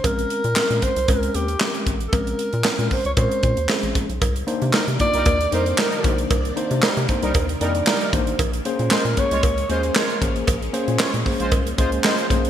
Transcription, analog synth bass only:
X:1
M:4/4
L:1/16
Q:1/4=115
K:Cphr
V:1 name="Analog synth bass" clef=bass
B,,,2 z B,, B,, B,, z C,, D,,2 E,,2 z2 =A,,,2 | B,,,2 z B,, B,, B,, z D,, B,, z B,, E,, z =A,,, B,,, =B,,, | C,,2 z C, C, C, z C,, E,,2 F,,2 z2 =B,,,2 | C,,2 z C, C, C, z C,, E,,2 F,,2 z2 =A,,,2 |
B,,,2 z B,, B,, B,, z C,, D,,2 E,,2 z2 =A,,,2 | B,,,2 z B,, B,, B,, z B,,, C,,2 D,,2 z2 =B,,,2 |]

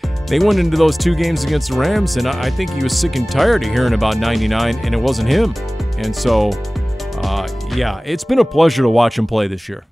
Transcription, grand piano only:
X:1
M:4/4
L:1/16
Q:"Swing 16ths" 1/4=125
K:Ddor
V:1 name="Grand piano"
[D,DFAc]2 z [D,DFAd] z2 [D,DFAc] z [D,DFAc]2 z [D,DFAc] z2 [DFAc]2 | [F,CFAc]2 z [F,CFAd] z2 [F,CFAc] z [F,CFAc]2 z [F,CFAc] z2 [D,DFAc]2 | [D,DFAc]2 z [D,DFAd] z2 [D,DFAc] z [D,DFAc]2 z [D,DFAc] z2 [G,DFGB]2 | [G,DFGB]2 z [G,DFGd] z2 [G,DFGB] z [G,DFGB]2 [G,DFGd] [G,DFGd]2 [G,DFGe]2 z |
[DFAc]2 z12 z2 |]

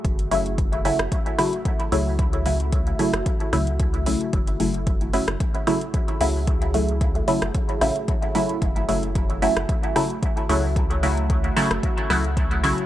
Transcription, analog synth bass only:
X:1
M:4/4
L:1/16
Q:"Swing 16ths" 1/4=112
K:F#m
V:1 name="Analog synth bass" clef=bass
F,,,6 z F,,, z6 C,,2- | C,,4- C,, z2 F,,, z2 C,,4 B,,, z | F,,,6 z F,,, z6 C,,2- | C,,4- C,, z2 F,,, z2 A,,, z4 z |
F,,,6 z F,,, z6 C,,2- | C,,4- C,, z2 F,,, z2 C,,4 B,,, z |]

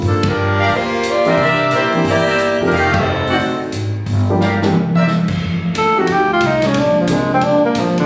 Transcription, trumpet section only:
X:1
M:4/4
L:1/8
Q:"Swing" 1/4=178
K:Fmix
V:1 name="Trumpet section"
z3 [GBdf] z3 [Bcd=e]- | [Bcd=e]2 [Bcde] z2 [Bcde] z2 | [GAef]3 [_Gcd_g] z4 | z2 [GBdf] z2 [Bcd=e] z2 |
z8 | z8 |]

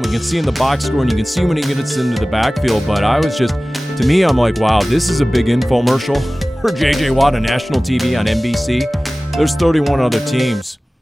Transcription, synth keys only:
X:1
M:4/4
L:1/16
Q:1/4=113
K:Dm
V:1 name="Synth keys"
z6 [A,CDFA] z [A,CDFA]3 z2 [A,CDFA]2 z | [A,CDFA]3 z [A,CDFA]3 z [A,CDFA]3 z2 [A,CDFA]3 | z6 [A,B,DFA] z [A,B,DFA]3 z2 [A,B,DFA] [A,CEFA]2- | [A,CEFA]3 z [A,CEFA]3 z [A,CEFG]3 z2 [A,CEFc]3 |
z6 [A,CDFA] z [A,CDFG]3 z2 [A,CDFA]2 z |]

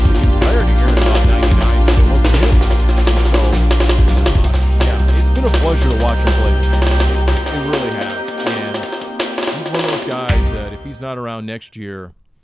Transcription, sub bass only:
X:1
M:4/4
L:1/8
Q:1/4=164
K:Cm
V:1 name="Sub bass" clef=bass
B,,,3 B,,,4- B,,, | B,,,3 B,,,4- B,,,- | B,,,3 B,,,3 C,, F,,, | C,,3 C,,4- C,,- |
C,,3 C,,4- C,, | z8 | z8 | C,, z6 z |]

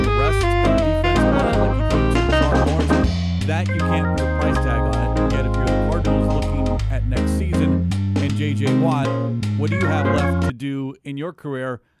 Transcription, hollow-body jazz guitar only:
X:1
M:4/4
L:1/8
Q:"Swing" 1/4=160
K:Fm
V:1 name="Hollow-body jazz guitar" clef=bass
z3 [E,A,C] z2 [E,A,C] z | z2 [E,A,C] z4 [E,A,C] | z6 z [E,A,C] | z3 [E,A,C] z2 [E,A,C] z |
[E,A,C] z4 z [E,A,C] z | [E,A,C] z4 z [E,A,C] z | [B,DAc] z4 [B,DAc] z2 |]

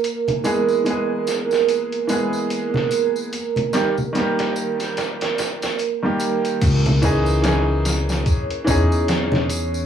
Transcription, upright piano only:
X:1
M:4/4
L:1/16
Q:"Swing 16ths" 1/4=73
K:C#dor
V:1 name="Upright piano"
z2 [E,G,B,G]2 [E,G,B,G]6 [E,G,B,G]6 | z2 [D,=G,A,=G] z [D,G,A,G]6- [D,G,A,G] z2 [D,G,A,G]3 | z2 [E,CDG]2 [E,CDG]6 [E,CDG]6 |]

